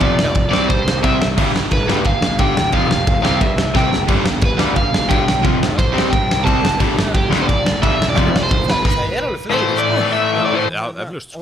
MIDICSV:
0, 0, Header, 1, 5, 480
1, 0, Start_track
1, 0, Tempo, 339559
1, 16, Time_signature, 4, 2, 24, 8
1, 15126, End_track
2, 0, Start_track
2, 0, Title_t, "Overdriven electric guitar"
2, 0, Program_c, 0, 29
2, 0, Note_on_c, 0, 74, 104
2, 680, Note_off_c, 0, 74, 0
2, 697, Note_on_c, 0, 74, 81
2, 965, Note_on_c, 0, 72, 90
2, 966, Note_off_c, 0, 74, 0
2, 1419, Note_off_c, 0, 72, 0
2, 1456, Note_on_c, 0, 76, 80
2, 1794, Note_off_c, 0, 76, 0
2, 2447, Note_on_c, 0, 71, 86
2, 2904, Note_on_c, 0, 77, 88
2, 2930, Note_off_c, 0, 71, 0
2, 3385, Note_off_c, 0, 77, 0
2, 3391, Note_on_c, 0, 79, 109
2, 3873, Note_off_c, 0, 79, 0
2, 3879, Note_on_c, 0, 77, 100
2, 4543, Note_off_c, 0, 77, 0
2, 4560, Note_on_c, 0, 77, 88
2, 4813, Note_off_c, 0, 77, 0
2, 4813, Note_on_c, 0, 76, 82
2, 5313, Note_off_c, 0, 76, 0
2, 5319, Note_on_c, 0, 79, 88
2, 5647, Note_off_c, 0, 79, 0
2, 6297, Note_on_c, 0, 71, 73
2, 6728, Note_off_c, 0, 71, 0
2, 6732, Note_on_c, 0, 77, 95
2, 7193, Note_off_c, 0, 77, 0
2, 7198, Note_on_c, 0, 79, 97
2, 7657, Note_off_c, 0, 79, 0
2, 8170, Note_on_c, 0, 72, 78
2, 8623, Note_off_c, 0, 72, 0
2, 8628, Note_on_c, 0, 79, 93
2, 9103, Note_off_c, 0, 79, 0
2, 9109, Note_on_c, 0, 81, 100
2, 9572, Note_off_c, 0, 81, 0
2, 10111, Note_on_c, 0, 67, 78
2, 10478, Note_on_c, 0, 72, 73
2, 10501, Note_off_c, 0, 67, 0
2, 10568, Note_off_c, 0, 72, 0
2, 10574, Note_on_c, 0, 74, 87
2, 11054, Note_off_c, 0, 74, 0
2, 11060, Note_on_c, 0, 76, 120
2, 11397, Note_off_c, 0, 76, 0
2, 11443, Note_on_c, 0, 74, 105
2, 11913, Note_off_c, 0, 74, 0
2, 11918, Note_on_c, 0, 72, 89
2, 12282, Note_off_c, 0, 72, 0
2, 12306, Note_on_c, 0, 71, 91
2, 12510, Note_off_c, 0, 71, 0
2, 12548, Note_on_c, 0, 71, 77
2, 13197, Note_off_c, 0, 71, 0
2, 13479, Note_on_c, 0, 72, 100
2, 13806, Note_off_c, 0, 72, 0
2, 13834, Note_on_c, 0, 74, 109
2, 14274, Note_off_c, 0, 74, 0
2, 14316, Note_on_c, 0, 76, 106
2, 14755, Note_off_c, 0, 76, 0
2, 14776, Note_on_c, 0, 74, 84
2, 14916, Note_off_c, 0, 74, 0
2, 14916, Note_on_c, 0, 72, 100
2, 15126, Note_off_c, 0, 72, 0
2, 15126, End_track
3, 0, Start_track
3, 0, Title_t, "Overdriven electric guitar"
3, 0, Program_c, 1, 29
3, 6, Note_on_c, 1, 41, 87
3, 16, Note_on_c, 1, 53, 92
3, 18, Note_on_c, 1, 48, 97
3, 203, Note_off_c, 1, 41, 0
3, 208, Note_off_c, 1, 53, 0
3, 209, Note_off_c, 1, 48, 0
3, 720, Note_on_c, 1, 48, 101
3, 726, Note_on_c, 1, 55, 91
3, 734, Note_on_c, 1, 60, 105
3, 921, Note_off_c, 1, 48, 0
3, 924, Note_off_c, 1, 55, 0
3, 928, Note_off_c, 1, 60, 0
3, 1457, Note_on_c, 1, 48, 88
3, 1458, Note_on_c, 1, 60, 102
3, 1461, Note_on_c, 1, 55, 95
3, 1651, Note_off_c, 1, 48, 0
3, 1651, Note_off_c, 1, 60, 0
3, 1653, Note_off_c, 1, 55, 0
3, 1944, Note_on_c, 1, 43, 89
3, 1947, Note_on_c, 1, 50, 89
3, 1956, Note_on_c, 1, 55, 91
3, 2135, Note_off_c, 1, 43, 0
3, 2136, Note_off_c, 1, 50, 0
3, 2141, Note_off_c, 1, 55, 0
3, 2663, Note_on_c, 1, 43, 95
3, 2670, Note_on_c, 1, 50, 98
3, 2678, Note_on_c, 1, 55, 99
3, 2855, Note_off_c, 1, 43, 0
3, 2858, Note_off_c, 1, 50, 0
3, 2863, Note_off_c, 1, 55, 0
3, 3378, Note_on_c, 1, 43, 86
3, 3389, Note_on_c, 1, 50, 93
3, 3400, Note_on_c, 1, 55, 119
3, 3573, Note_off_c, 1, 43, 0
3, 3579, Note_off_c, 1, 50, 0
3, 3584, Note_off_c, 1, 55, 0
3, 3856, Note_on_c, 1, 41, 82
3, 3862, Note_on_c, 1, 53, 97
3, 3863, Note_on_c, 1, 48, 87
3, 4052, Note_off_c, 1, 41, 0
3, 4055, Note_off_c, 1, 53, 0
3, 4056, Note_off_c, 1, 48, 0
3, 4561, Note_on_c, 1, 48, 96
3, 4575, Note_on_c, 1, 60, 102
3, 4576, Note_on_c, 1, 55, 90
3, 4765, Note_off_c, 1, 48, 0
3, 4772, Note_off_c, 1, 55, 0
3, 4772, Note_off_c, 1, 60, 0
3, 5289, Note_on_c, 1, 48, 91
3, 5299, Note_on_c, 1, 55, 97
3, 5301, Note_on_c, 1, 60, 91
3, 5489, Note_off_c, 1, 48, 0
3, 5494, Note_off_c, 1, 55, 0
3, 5495, Note_off_c, 1, 60, 0
3, 5763, Note_on_c, 1, 43, 86
3, 5778, Note_on_c, 1, 50, 90
3, 5779, Note_on_c, 1, 55, 96
3, 5966, Note_off_c, 1, 43, 0
3, 5973, Note_off_c, 1, 50, 0
3, 5974, Note_off_c, 1, 55, 0
3, 6488, Note_on_c, 1, 43, 98
3, 6488, Note_on_c, 1, 50, 102
3, 6498, Note_on_c, 1, 55, 111
3, 6688, Note_off_c, 1, 43, 0
3, 6688, Note_off_c, 1, 50, 0
3, 6693, Note_off_c, 1, 55, 0
3, 7199, Note_on_c, 1, 43, 95
3, 7207, Note_on_c, 1, 50, 97
3, 7218, Note_on_c, 1, 55, 100
3, 7404, Note_off_c, 1, 43, 0
3, 7408, Note_off_c, 1, 50, 0
3, 7413, Note_off_c, 1, 55, 0
3, 7678, Note_on_c, 1, 41, 86
3, 7689, Note_on_c, 1, 48, 79
3, 7696, Note_on_c, 1, 53, 102
3, 7883, Note_off_c, 1, 41, 0
3, 7889, Note_off_c, 1, 48, 0
3, 7892, Note_off_c, 1, 53, 0
3, 8399, Note_on_c, 1, 48, 102
3, 8403, Note_on_c, 1, 55, 96
3, 8403, Note_on_c, 1, 60, 115
3, 8604, Note_off_c, 1, 48, 0
3, 8606, Note_off_c, 1, 55, 0
3, 8606, Note_off_c, 1, 60, 0
3, 9134, Note_on_c, 1, 48, 93
3, 9143, Note_on_c, 1, 55, 104
3, 9146, Note_on_c, 1, 60, 107
3, 9331, Note_off_c, 1, 48, 0
3, 9336, Note_off_c, 1, 55, 0
3, 9338, Note_off_c, 1, 60, 0
3, 9612, Note_on_c, 1, 43, 85
3, 9617, Note_on_c, 1, 50, 87
3, 9631, Note_on_c, 1, 55, 101
3, 9811, Note_off_c, 1, 43, 0
3, 9813, Note_off_c, 1, 50, 0
3, 9820, Note_off_c, 1, 55, 0
3, 10318, Note_on_c, 1, 43, 93
3, 10327, Note_on_c, 1, 50, 112
3, 10332, Note_on_c, 1, 55, 107
3, 10524, Note_off_c, 1, 43, 0
3, 10528, Note_off_c, 1, 50, 0
3, 10531, Note_off_c, 1, 55, 0
3, 11055, Note_on_c, 1, 43, 95
3, 11058, Note_on_c, 1, 50, 91
3, 11065, Note_on_c, 1, 55, 97
3, 11252, Note_off_c, 1, 43, 0
3, 11254, Note_off_c, 1, 50, 0
3, 11257, Note_off_c, 1, 55, 0
3, 11538, Note_on_c, 1, 41, 92
3, 11543, Note_on_c, 1, 48, 88
3, 11554, Note_on_c, 1, 53, 86
3, 11734, Note_off_c, 1, 41, 0
3, 11737, Note_off_c, 1, 48, 0
3, 11742, Note_off_c, 1, 53, 0
3, 13427, Note_on_c, 1, 45, 93
3, 13447, Note_on_c, 1, 52, 97
3, 13470, Note_on_c, 1, 57, 104
3, 14133, Note_off_c, 1, 57, 0
3, 14149, Note_off_c, 1, 45, 0
3, 14150, Note_on_c, 1, 57, 94
3, 14163, Note_off_c, 1, 52, 0
3, 14169, Note_on_c, 1, 52, 88
3, 14181, Note_on_c, 1, 45, 76
3, 14866, Note_off_c, 1, 45, 0
3, 14869, Note_off_c, 1, 57, 0
3, 14879, Note_off_c, 1, 52, 0
3, 14883, Note_on_c, 1, 45, 85
3, 14900, Note_on_c, 1, 52, 82
3, 14920, Note_on_c, 1, 57, 89
3, 15126, Note_off_c, 1, 45, 0
3, 15126, Note_off_c, 1, 52, 0
3, 15126, Note_off_c, 1, 57, 0
3, 15126, End_track
4, 0, Start_track
4, 0, Title_t, "Picked electric bass"
4, 0, Program_c, 2, 34
4, 19, Note_on_c, 2, 29, 101
4, 247, Note_off_c, 2, 29, 0
4, 268, Note_on_c, 2, 29, 84
4, 492, Note_off_c, 2, 29, 0
4, 508, Note_on_c, 2, 29, 83
4, 732, Note_off_c, 2, 29, 0
4, 742, Note_on_c, 2, 36, 80
4, 969, Note_off_c, 2, 36, 0
4, 991, Note_on_c, 2, 43, 92
4, 1199, Note_off_c, 2, 43, 0
4, 1207, Note_on_c, 2, 36, 83
4, 1442, Note_off_c, 2, 36, 0
4, 1463, Note_on_c, 2, 36, 88
4, 1691, Note_off_c, 2, 36, 0
4, 1706, Note_on_c, 2, 36, 82
4, 1932, Note_off_c, 2, 36, 0
4, 1942, Note_on_c, 2, 31, 85
4, 2171, Note_off_c, 2, 31, 0
4, 2185, Note_on_c, 2, 31, 84
4, 2412, Note_off_c, 2, 31, 0
4, 2432, Note_on_c, 2, 31, 88
4, 2640, Note_off_c, 2, 31, 0
4, 2648, Note_on_c, 2, 38, 83
4, 2884, Note_off_c, 2, 38, 0
4, 2905, Note_on_c, 2, 31, 100
4, 3122, Note_off_c, 2, 31, 0
4, 3131, Note_on_c, 2, 31, 91
4, 3366, Note_off_c, 2, 31, 0
4, 3382, Note_on_c, 2, 31, 91
4, 3611, Note_off_c, 2, 31, 0
4, 3618, Note_on_c, 2, 28, 83
4, 3849, Note_off_c, 2, 28, 0
4, 3861, Note_on_c, 2, 29, 96
4, 4084, Note_off_c, 2, 29, 0
4, 4092, Note_on_c, 2, 29, 91
4, 4327, Note_off_c, 2, 29, 0
4, 4343, Note_on_c, 2, 29, 88
4, 4565, Note_off_c, 2, 29, 0
4, 4565, Note_on_c, 2, 36, 86
4, 4803, Note_off_c, 2, 36, 0
4, 4819, Note_on_c, 2, 43, 91
4, 5033, Note_off_c, 2, 43, 0
4, 5041, Note_on_c, 2, 36, 82
4, 5281, Note_off_c, 2, 36, 0
4, 5302, Note_on_c, 2, 36, 90
4, 5509, Note_off_c, 2, 36, 0
4, 5518, Note_on_c, 2, 30, 83
4, 5759, Note_off_c, 2, 30, 0
4, 5779, Note_on_c, 2, 31, 83
4, 5998, Note_off_c, 2, 31, 0
4, 6007, Note_on_c, 2, 31, 81
4, 6239, Note_off_c, 2, 31, 0
4, 6248, Note_on_c, 2, 31, 84
4, 6484, Note_off_c, 2, 31, 0
4, 6494, Note_on_c, 2, 38, 86
4, 6728, Note_off_c, 2, 38, 0
4, 6739, Note_on_c, 2, 31, 95
4, 6955, Note_off_c, 2, 31, 0
4, 6964, Note_on_c, 2, 31, 87
4, 7202, Note_off_c, 2, 31, 0
4, 7221, Note_on_c, 2, 31, 92
4, 7452, Note_off_c, 2, 31, 0
4, 7474, Note_on_c, 2, 35, 83
4, 7694, Note_on_c, 2, 29, 86
4, 7715, Note_off_c, 2, 35, 0
4, 7928, Note_off_c, 2, 29, 0
4, 7947, Note_on_c, 2, 29, 86
4, 8167, Note_off_c, 2, 29, 0
4, 8176, Note_on_c, 2, 35, 91
4, 8394, Note_off_c, 2, 35, 0
4, 8403, Note_on_c, 2, 36, 87
4, 8642, Note_off_c, 2, 36, 0
4, 8665, Note_on_c, 2, 43, 90
4, 8894, Note_off_c, 2, 43, 0
4, 8900, Note_on_c, 2, 36, 86
4, 9131, Note_off_c, 2, 36, 0
4, 9140, Note_on_c, 2, 36, 89
4, 9363, Note_off_c, 2, 36, 0
4, 9371, Note_on_c, 2, 30, 86
4, 9607, Note_off_c, 2, 30, 0
4, 9624, Note_on_c, 2, 31, 94
4, 9853, Note_off_c, 2, 31, 0
4, 9876, Note_on_c, 2, 31, 88
4, 10095, Note_off_c, 2, 31, 0
4, 10104, Note_on_c, 2, 31, 95
4, 10333, Note_off_c, 2, 31, 0
4, 10340, Note_on_c, 2, 38, 89
4, 10571, Note_off_c, 2, 38, 0
4, 10587, Note_on_c, 2, 31, 100
4, 10804, Note_off_c, 2, 31, 0
4, 10813, Note_on_c, 2, 31, 94
4, 11048, Note_off_c, 2, 31, 0
4, 11077, Note_on_c, 2, 31, 98
4, 11286, Note_off_c, 2, 31, 0
4, 11295, Note_on_c, 2, 28, 89
4, 11529, Note_off_c, 2, 28, 0
4, 11550, Note_on_c, 2, 29, 92
4, 11764, Note_off_c, 2, 29, 0
4, 11773, Note_on_c, 2, 29, 90
4, 12008, Note_off_c, 2, 29, 0
4, 12032, Note_on_c, 2, 29, 92
4, 12248, Note_off_c, 2, 29, 0
4, 12256, Note_on_c, 2, 31, 88
4, 12489, Note_off_c, 2, 31, 0
4, 15126, End_track
5, 0, Start_track
5, 0, Title_t, "Drums"
5, 6, Note_on_c, 9, 51, 69
5, 19, Note_on_c, 9, 36, 101
5, 147, Note_off_c, 9, 51, 0
5, 160, Note_off_c, 9, 36, 0
5, 265, Note_on_c, 9, 38, 110
5, 407, Note_off_c, 9, 38, 0
5, 491, Note_on_c, 9, 51, 76
5, 503, Note_on_c, 9, 36, 110
5, 632, Note_off_c, 9, 51, 0
5, 644, Note_off_c, 9, 36, 0
5, 755, Note_on_c, 9, 38, 107
5, 897, Note_off_c, 9, 38, 0
5, 987, Note_on_c, 9, 51, 71
5, 988, Note_on_c, 9, 36, 113
5, 1128, Note_off_c, 9, 51, 0
5, 1130, Note_off_c, 9, 36, 0
5, 1241, Note_on_c, 9, 38, 124
5, 1382, Note_off_c, 9, 38, 0
5, 1466, Note_on_c, 9, 51, 84
5, 1469, Note_on_c, 9, 36, 114
5, 1608, Note_off_c, 9, 51, 0
5, 1610, Note_off_c, 9, 36, 0
5, 1719, Note_on_c, 9, 38, 104
5, 1860, Note_off_c, 9, 38, 0
5, 1945, Note_on_c, 9, 49, 92
5, 1948, Note_on_c, 9, 36, 101
5, 2086, Note_off_c, 9, 49, 0
5, 2089, Note_off_c, 9, 36, 0
5, 2202, Note_on_c, 9, 38, 94
5, 2344, Note_off_c, 9, 38, 0
5, 2418, Note_on_c, 9, 51, 78
5, 2428, Note_on_c, 9, 36, 104
5, 2560, Note_off_c, 9, 51, 0
5, 2569, Note_off_c, 9, 36, 0
5, 2679, Note_on_c, 9, 38, 106
5, 2821, Note_off_c, 9, 38, 0
5, 2890, Note_on_c, 9, 51, 74
5, 2905, Note_on_c, 9, 36, 111
5, 3031, Note_off_c, 9, 51, 0
5, 3046, Note_off_c, 9, 36, 0
5, 3144, Note_on_c, 9, 38, 113
5, 3285, Note_off_c, 9, 38, 0
5, 3372, Note_on_c, 9, 51, 77
5, 3382, Note_on_c, 9, 36, 118
5, 3514, Note_off_c, 9, 51, 0
5, 3523, Note_off_c, 9, 36, 0
5, 3635, Note_on_c, 9, 38, 112
5, 3777, Note_off_c, 9, 38, 0
5, 3850, Note_on_c, 9, 51, 66
5, 3861, Note_on_c, 9, 36, 93
5, 3991, Note_off_c, 9, 51, 0
5, 4002, Note_off_c, 9, 36, 0
5, 4112, Note_on_c, 9, 38, 102
5, 4253, Note_off_c, 9, 38, 0
5, 4340, Note_on_c, 9, 51, 76
5, 4344, Note_on_c, 9, 36, 120
5, 4482, Note_off_c, 9, 51, 0
5, 4485, Note_off_c, 9, 36, 0
5, 4591, Note_on_c, 9, 38, 103
5, 4732, Note_off_c, 9, 38, 0
5, 4820, Note_on_c, 9, 51, 84
5, 4822, Note_on_c, 9, 36, 108
5, 4962, Note_off_c, 9, 51, 0
5, 4963, Note_off_c, 9, 36, 0
5, 5063, Note_on_c, 9, 38, 120
5, 5205, Note_off_c, 9, 38, 0
5, 5298, Note_on_c, 9, 36, 111
5, 5309, Note_on_c, 9, 38, 68
5, 5439, Note_off_c, 9, 36, 0
5, 5451, Note_off_c, 9, 38, 0
5, 5552, Note_on_c, 9, 38, 85
5, 5693, Note_off_c, 9, 38, 0
5, 5772, Note_on_c, 9, 49, 78
5, 5777, Note_on_c, 9, 36, 107
5, 5914, Note_off_c, 9, 49, 0
5, 5919, Note_off_c, 9, 36, 0
5, 6016, Note_on_c, 9, 38, 113
5, 6157, Note_off_c, 9, 38, 0
5, 6240, Note_on_c, 9, 51, 78
5, 6252, Note_on_c, 9, 36, 119
5, 6381, Note_off_c, 9, 51, 0
5, 6393, Note_off_c, 9, 36, 0
5, 6491, Note_on_c, 9, 38, 110
5, 6633, Note_off_c, 9, 38, 0
5, 6727, Note_on_c, 9, 51, 69
5, 6734, Note_on_c, 9, 36, 106
5, 6868, Note_off_c, 9, 51, 0
5, 6875, Note_off_c, 9, 36, 0
5, 6989, Note_on_c, 9, 38, 114
5, 7130, Note_off_c, 9, 38, 0
5, 7220, Note_on_c, 9, 36, 121
5, 7221, Note_on_c, 9, 51, 75
5, 7361, Note_off_c, 9, 36, 0
5, 7363, Note_off_c, 9, 51, 0
5, 7468, Note_on_c, 9, 38, 113
5, 7610, Note_off_c, 9, 38, 0
5, 7699, Note_on_c, 9, 36, 100
5, 7700, Note_on_c, 9, 51, 64
5, 7840, Note_off_c, 9, 36, 0
5, 7842, Note_off_c, 9, 51, 0
5, 7958, Note_on_c, 9, 38, 110
5, 8099, Note_off_c, 9, 38, 0
5, 8181, Note_on_c, 9, 36, 115
5, 8188, Note_on_c, 9, 51, 75
5, 8323, Note_off_c, 9, 36, 0
5, 8330, Note_off_c, 9, 51, 0
5, 8456, Note_on_c, 9, 38, 99
5, 8597, Note_off_c, 9, 38, 0
5, 8662, Note_on_c, 9, 36, 105
5, 8665, Note_on_c, 9, 51, 75
5, 8803, Note_off_c, 9, 36, 0
5, 8806, Note_off_c, 9, 51, 0
5, 8925, Note_on_c, 9, 38, 113
5, 9067, Note_off_c, 9, 38, 0
5, 9143, Note_on_c, 9, 36, 115
5, 9151, Note_on_c, 9, 51, 84
5, 9285, Note_off_c, 9, 36, 0
5, 9292, Note_off_c, 9, 51, 0
5, 9397, Note_on_c, 9, 38, 113
5, 9538, Note_off_c, 9, 38, 0
5, 9613, Note_on_c, 9, 49, 81
5, 9618, Note_on_c, 9, 36, 102
5, 9754, Note_off_c, 9, 49, 0
5, 9759, Note_off_c, 9, 36, 0
5, 9875, Note_on_c, 9, 38, 102
5, 10016, Note_off_c, 9, 38, 0
5, 10099, Note_on_c, 9, 51, 77
5, 10101, Note_on_c, 9, 36, 110
5, 10241, Note_off_c, 9, 51, 0
5, 10242, Note_off_c, 9, 36, 0
5, 10355, Note_on_c, 9, 38, 102
5, 10497, Note_off_c, 9, 38, 0
5, 10588, Note_on_c, 9, 36, 112
5, 10589, Note_on_c, 9, 51, 78
5, 10729, Note_off_c, 9, 36, 0
5, 10730, Note_off_c, 9, 51, 0
5, 10835, Note_on_c, 9, 38, 122
5, 10976, Note_off_c, 9, 38, 0
5, 11071, Note_on_c, 9, 36, 113
5, 11075, Note_on_c, 9, 51, 76
5, 11213, Note_off_c, 9, 36, 0
5, 11216, Note_off_c, 9, 51, 0
5, 11336, Note_on_c, 9, 38, 109
5, 11477, Note_off_c, 9, 38, 0
5, 11557, Note_on_c, 9, 36, 103
5, 11570, Note_on_c, 9, 51, 65
5, 11698, Note_off_c, 9, 36, 0
5, 11711, Note_off_c, 9, 51, 0
5, 11814, Note_on_c, 9, 38, 107
5, 11956, Note_off_c, 9, 38, 0
5, 12030, Note_on_c, 9, 51, 70
5, 12031, Note_on_c, 9, 36, 114
5, 12171, Note_off_c, 9, 51, 0
5, 12172, Note_off_c, 9, 36, 0
5, 12291, Note_on_c, 9, 38, 112
5, 12433, Note_off_c, 9, 38, 0
5, 12508, Note_on_c, 9, 57, 101
5, 12510, Note_on_c, 9, 36, 114
5, 12649, Note_off_c, 9, 57, 0
5, 12652, Note_off_c, 9, 36, 0
5, 15126, End_track
0, 0, End_of_file